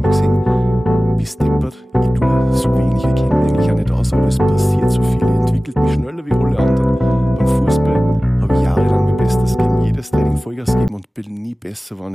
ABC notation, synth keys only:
X:1
M:4/4
L:1/16
Q:"Swing 16ths" 1/4=110
K:G
V:1 name="Synth keys"
[G,B,FA]3 [G,B,FA]3 [G,B,FA]2 z2 [G,B,FA] z3 [G,B,FA] z | [G,CEB]3 [G,CEB]3 [G,CEB]2 [F,CDA]2 [F,CDA] z3 [F,CDA] z | [G,B,FA]3 [G,B,FA]3 [G,B,FA]2 z2 [G,B,FA] z3 [G,B,FA] z | [G,CEB]3 [G,CEB]3 [G,CEB]2 [F,CDA]2 [F,CDA] z3 [F,CDA] z |
[G,B,FA]3 [G,B,FA]3 [G,B,FA]2 z2 [G,B,FA] z3 [G,B,FA] z |]